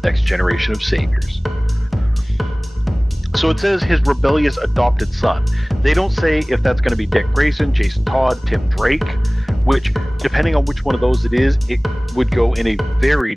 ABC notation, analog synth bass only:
X:1
M:4/4
L:1/16
Q:"Swing 16ths" 1/4=127
K:Clyd
V:1 name="Analog synth bass" clef=bass
A,,,2 z A,,, z3 A,,,2 z E,,,2 z A,,,2 z | A,,,2 z A,,, z3 A,,,2 z E,,,2 z A,, z2 | A,,,2 z A,,, z3 A,,,2 z E,,,2 z A,,,2 z | A,,,2 z A,,, z3 A,,,2 z E,,,2 z A,,,2 z |
A,,,2 z A,,, z3 A,,,2 z E,,,2 z A,,,2 z | A,,,2 z A,,, z3 A,,,2 z E,,,2 z A,,,2 z | A,,,2 z A,,, z3 A,,,2 z E,,,2 z A,,,2 z |]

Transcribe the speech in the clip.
next generation of saviors. So it says his rebellious adopted son. They don't say if that's going to be Dick Grayson, Jason Todd, Tim Drake, which, depending on which one of those it is, it would go in a very